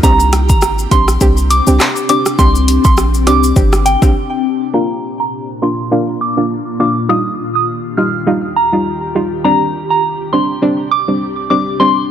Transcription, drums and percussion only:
0.03 kick, shaker, maracas
0.20 maracas, shaker
0.33 cross-stick, closed hi-hat, shaker, maracas
0.49 kick, maracas, shaker
0.61 cross-stick, maracas, shaker
0.78 maracas, shaker
0.91 kick, closed hi-hat, shaker
1.08 cross-stick, shaker, maracas
1.21 kick, maracas, shaker
1.37 maracas, shaker
1.50 closed hi-hat, maracas, shaker
1.67 maracas, shaker
1.80 cross-stick, clap, maracas, shaker
1.96 maracas, shaker
2.09 closed hi-hat, shaker
2.26 cross-stick, maracas, shaker
2.39 kick, shaker, maracas
2.55 maracas, shaker
2.68 closed hi-hat, shaker, maracas
2.84 kick, maracas, shaker
2.97 cross-stick, maracas, shaker
3.14 maracas, shaker
3.27 cross-stick, closed hi-hat, shaker
3.43 shaker, maracas
3.56 kick, maracas, shaker
3.73 cross-stick, maracas, shaker
3.86 closed hi-hat, shaker, maracas
4.02 kick, cross-stick, high timbale, shaker, maracas

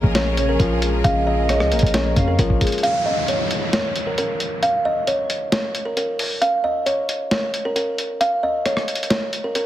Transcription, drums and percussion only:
0.04 kick
0.15 snare, closed hi-hat
0.37 closed hi-hat
0.60 kick, closed hi-hat
0.82 closed hi-hat
1.04 kick, closed hi-hat
1.49 cross-stick, closed hi-hat
1.60 cross-stick
1.72 closed hi-hat
1.79 kick, closed hi-hat
1.87 closed hi-hat
1.94 snare, closed hi-hat
2.16 kick, closed hi-hat
2.39 kick, closed hi-hat
2.50 kick
2.61 kick, closed hi-hat, open hi-hat
2.67 closed hi-hat
2.72 closed hi-hat
2.78 closed hi-hat
2.84 closed hi-hat
3.28 closed hi-hat
3.51 closed hi-hat
3.73 snare, closed hi-hat
3.96 closed hi-hat
4.18 closed hi-hat
4.40 closed hi-hat
4.63 closed hi-hat
5.07 closed hi-hat
5.30 closed hi-hat
5.52 snare, closed hi-hat
5.75 closed hi-hat
5.97 closed hi-hat
6.19 open hi-hat
6.42 closed hi-hat
6.86 closed hi-hat
7.09 closed hi-hat
7.31 snare, closed hi-hat
7.54 closed hi-hat
7.76 closed hi-hat
7.98 closed hi-hat
8.21 closed hi-hat
8.66 cross-stick, closed hi-hat
8.77 cross-stick
8.88 closed hi-hat
8.95 closed hi-hat
9.03 closed hi-hat
9.10 snare, closed hi-hat
9.33 closed hi-hat
9.55 closed hi-hat

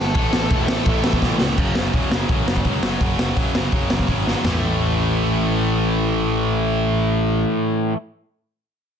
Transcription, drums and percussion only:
0.15 kick, crash
0.33 snare
0.50 kick, crash
0.68 snare
0.86 kick, crash
1.04 snare
1.13 kick
1.22 kick, snare
1.40 snare
1.58 kick, crash
1.75 snare
1.94 kick, open hi-hat
2.11 snare
2.29 kick, open hi-hat
2.48 snare
2.56 kick
2.65 kick, open hi-hat
2.83 snare
3.01 kick, open hi-hat
3.19 snare
3.37 kick, open hi-hat
3.55 snare
3.72 kick, open hi-hat
3.90 snare
3.99 kick
4.08 kick, open hi-hat
4.27 snare
4.45 snare, floor tom, splash

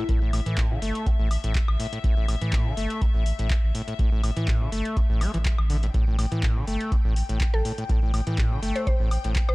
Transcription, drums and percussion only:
0.09 kick, closed hi-hat
0.33 open hi-hat, high woodblock
0.46 closed hi-hat
0.58 kick, clap, closed hi-hat
0.82 open hi-hat
0.95 closed hi-hat
1.06 kick, closed hi-hat
1.31 open hi-hat, high woodblock
1.44 closed hi-hat
1.55 kick, clap, closed hi-hat
1.68 high woodblock
1.80 open hi-hat
1.93 closed hi-hat
2.04 kick, closed hi-hat
2.28 open hi-hat, high woodblock
2.41 closed hi-hat
2.53 kick, clap, closed hi-hat
2.77 open hi-hat
2.90 closed hi-hat
3.02 kick, closed hi-hat
3.26 open hi-hat
3.39 closed hi-hat
3.50 kick, clap, closed hi-hat
3.75 open hi-hat
3.88 closed hi-hat
3.99 kick, closed hi-hat
4.24 open hi-hat, high woodblock
4.37 closed hi-hat
4.48 kick, clap, closed hi-hat
4.72 open hi-hat
4.85 closed hi-hat
4.97 kick, closed hi-hat
5.21 open hi-hat, high woodblock
5.34 closed hi-hat
5.45 kick, clap, closed hi-hat
5.58 high woodblock
5.70 open hi-hat
5.83 closed hi-hat
5.94 kick, closed hi-hat
6.19 open hi-hat, high woodblock
6.32 closed hi-hat
6.43 kick, clap, closed hi-hat
6.67 open hi-hat
6.81 closed hi-hat
6.92 kick, closed hi-hat
7.16 open hi-hat
7.29 closed hi-hat
7.41 kick, clap, closed hi-hat
7.65 open hi-hat
7.78 closed hi-hat
7.89 kick, closed hi-hat
8.14 open hi-hat, high woodblock
8.27 closed hi-hat
8.38 kick, clap, closed hi-hat
8.63 open hi-hat
8.76 closed hi-hat
8.87 kick, closed hi-hat
9.11 open hi-hat, high woodblock
9.24 closed hi-hat
9.36 kick, clap, closed hi-hat
9.49 high woodblock

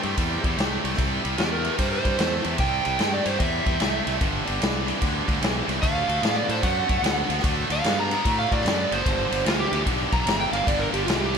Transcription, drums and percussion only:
0.03 ride
0.17 kick, ride
0.44 kick, ride
0.58 snare, ride
0.85 ride
0.94 snare
0.98 kick, ride
1.25 ride
1.38 snare, ride
1.65 ride
1.78 kick, ride
2.05 kick, ride
2.19 snare, ride
2.44 ride
2.58 kick, ride
2.85 ride
2.99 snare, ride
3.26 ride
3.40 kick, ride
3.66 kick, ride
3.80 snare, ride
4.07 ride
4.21 kick, ride
4.47 ride
4.62 snare, ride
4.88 ride
5.02 kick, ride
5.28 kick, ride
5.42 snare, ride
5.69 ride
5.83 kick, ride
6.09 ride
6.23 snare, ride
6.49 ride
6.63 kick, ride
6.89 kick, ride
7.04 snare, ride
7.30 ride
7.39 snare
7.44 kick, ride
7.70 ride
7.84 snare, ride
8.11 ride
8.25 kick, ride
8.52 kick, ride
8.61 snare
8.66 snare, ride
8.92 ride
9.06 kick, ride
9.32 ride
9.46 snare, ride
9.73 ride
9.86 kick, ride
10.12 kick, ride
10.27 snare, ride
10.53 ride
10.67 kick, ride
10.94 ride
11.08 snare, ride

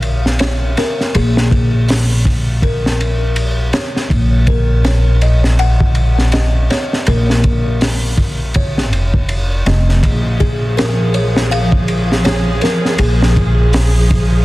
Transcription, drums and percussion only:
0.02 ride
0.26 snare
0.39 snare, ride
0.77 snare, ride
1.01 snare
1.15 ride
1.37 snare
1.51 kick, ride
1.89 snare, open hi-hat
2.25 kick, ride
2.62 kick, ride
2.86 snare
3.00 ride
3.36 ride
3.73 snare, ride
3.96 snare
4.10 kick, ride
4.47 kick, ride
4.85 snare, ride
5.21 ride
5.44 snare
5.59 ride
5.80 kick
5.95 ride
6.18 snare
6.32 snare, ride
6.70 snare, ride
6.93 snare
7.07 ride
7.30 snare
7.44 kick, ride
7.81 snare, open hi-hat
8.17 kick, ride
8.54 kick, ride
8.78 snare
8.93 ride
9.14 kick
9.29 ride
9.66 snare, ride
9.89 snare
10.03 kick, ride
10.40 kick, ride
10.78 snare, ride
11.14 ride
11.36 snare
11.52 ride
11.72 kick
11.88 ride
12.12 snare
12.25 snare, ride
12.61 snare, ride
12.85 snare
12.98 ride
13.22 snare
13.36 kick, ride
13.73 snare, open hi-hat
14.10 kick, ride

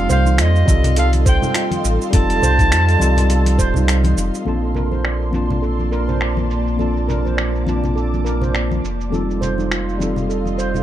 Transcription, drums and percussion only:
0.09 low conga, cabasa
0.25 high conga, cabasa
0.38 finger snap, closed hi-hat, cabasa
0.56 cabasa
0.68 kick, high conga, cabasa
0.84 closed hi-hat, low conga, cabasa
0.96 closed hi-hat, cabasa
1.13 closed hi-hat, high conga, cabasa
1.26 kick, cabasa
1.42 low conga, cabasa
1.54 finger snap, closed hi-hat, cabasa
1.71 closed hi-hat, high conga, cabasa
1.85 cabasa
2.01 cabasa
2.13 kick, closed hi-hat, high conga, cabasa
2.30 closed hi-hat, cabasa
2.42 low conga, cabasa
2.58 kick, closed hi-hat, high conga, cabasa
2.72 finger snap, closed hi-hat, cabasa
2.89 closed hi-hat, cabasa
3.00 high conga, cabasa
3.17 closed hi-hat, low conga, cabasa
3.30 closed hi-hat, cabasa
3.45 closed hi-hat, high conga, cabasa
3.59 kick, cabasa
3.74 low conga, cabasa
3.88 finger snap, closed hi-hat, cabasa
4.04 closed hi-hat, high conga, cabasa
4.17 cabasa
4.34 cabasa
4.45 high conga, cabasa
4.64 cabasa
4.75 low conga, cabasa
4.92 high conga, cabasa
5.05 finger snap, cabasa
5.22 cabasa
5.33 high conga, cabasa
5.50 low conga, cabasa
5.63 cabasa
5.80 high conga, cabasa
5.92 cabasa
6.09 low conga, cabasa
6.21 finger snap, cabasa
6.37 high conga, cabasa
6.51 cabasa
6.67 cabasa
6.79 high conga, cabasa
6.97 cabasa
7.09 low conga, cabasa
7.25 high conga, cabasa
7.38 finger snap, cabasa
7.55 cabasa
7.67 high conga, cabasa
7.84 low conga, cabasa
7.97 cabasa
8.14 high conga, cabasa
8.26 cabasa
8.41 low conga, cabasa
8.55 finger snap, cabasa
8.71 high conga, cabasa
8.85 cabasa
9.01 cabasa
9.13 high conga, cabasa
9.31 cabasa
9.42 low conga, cabasa
9.58 high conga, cabasa
9.71 finger snap, cabasa
9.89 cabasa
10.00 high conga, cabasa
10.16 low conga, cabasa
10.30 cabasa
10.45 high conga, cabasa
10.59 cabasa
10.74 low conga, cabasa

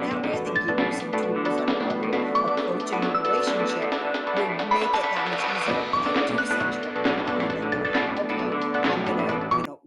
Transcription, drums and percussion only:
0.01 snare
0.11 kick, closed hi-hat
0.23 snare, closed hi-hat
0.33 kick, closed hi-hat
0.56 kick, closed hi-hat
0.68 kick, closed hi-hat
0.78 snare, closed hi-hat
1.00 closed hi-hat
1.13 closed hi-hat
1.23 closed hi-hat
1.45 closed hi-hat
1.58 closed hi-hat
1.68 snare, closed hi-hat
1.81 snare
1.90 kick, closed hi-hat
2.03 closed hi-hat
2.13 snare, closed hi-hat
2.35 closed hi-hat
2.48 closed hi-hat
2.57 snare, closed hi-hat
2.80 closed hi-hat
2.92 closed hi-hat
3.02 snare, closed hi-hat
3.25 closed hi-hat
3.37 closed hi-hat
3.47 snare, closed hi-hat
3.69 closed hi-hat
3.82 closed hi-hat
3.92 snare, closed hi-hat
4.14 snare, closed hi-hat
4.27 closed hi-hat
4.37 snare, closed hi-hat
4.59 snare, closed hi-hat
4.72 closed hi-hat
4.81 snare, closed hi-hat
4.94 snare
5.03 snare, closed hi-hat
5.16 snare, closed hi-hat
5.26 snare, closed hi-hat
5.33 snare
5.39 snare
5.44 snare
5.48 snare, closed hi-hat
5.55 snare
5.61 snare, closed hi-hat
5.66 snare
5.71 kick, closed hi-hat, crash
5.83 closed hi-hat
5.93 kick, closed hi-hat
6.06 snare, closed hi-hat
6.16 snare, clap, closed hi-hat
6.28 closed hi-hat
6.38 closed hi-hat
6.51 closed hi-hat
6.60 kick, closed hi-hat
6.73 closed hi-hat
6.83 closed hi-hat
6.96 closed hi-hat
7.05 snare, clap, closed hi-hat
7.18 snare, closed hi-hat
7.27 kick, closed hi-hat
7.40 snare, closed hi-hat
7.50 kick, closed hi-hat
7.62 closed hi-hat
7.72 kick, closed hi-hat
7.85 kick, closed hi-hat
7.94 snare, clap, closed hi-hat
8.07 closed hi-hat
8.17 closed hi-hat
8.29 closed hi-hat
8.39 closed hi-hat
8.52 closed hi-hat
8.62 closed hi-hat
8.74 closed hi-hat
8.84 snare, clap, closed hi-hat
8.97 snare, closed hi-hat
9.06 kick, closed hi-hat
9.19 closed hi-hat
9.29 kick, closed hi-hat
9.41 closed hi-hat
9.51 kick, closed hi-hat

